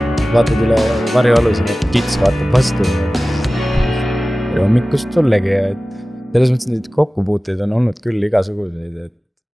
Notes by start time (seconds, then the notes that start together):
Already playing: C#2 A3 D4 F#4 C#5
0.17 A1 A3 D4 F#4 C#5, kick, closed hi-hat
0.46 C#2 D4 F#4 C#5, kick, closed hi-hat
0.51 A3
0.77 D3 F#3 A3 D4 F#4 C#5, snare, closed hi-hat
1.07 A3 D4 F#4 C#5, closed hi-hat
1.36 E2 E3 A3 D4 A4 B4, kick, closed hi-hat
1.65 D4 A4 B4, closed hi-hat
1.82 E2, kick
1.95 B1 E3 A3 D4 A4 B4, snare, closed hi-hat
2.26 D2 D4 A4 B4, kick, closed hi-hat
2.55 B1 A3 D4 A4 B4, kick, closed hi-hat
2.84 E2 A4 B4, closed hi-hat
2.88 D4
3.14 D2 E3 A3 D4 A4 B4, snare, closed hi-hat
3.39 B2
3.44 B1 F#3, kick, crash
3.49 A3 D4
3.56 F#4 C#5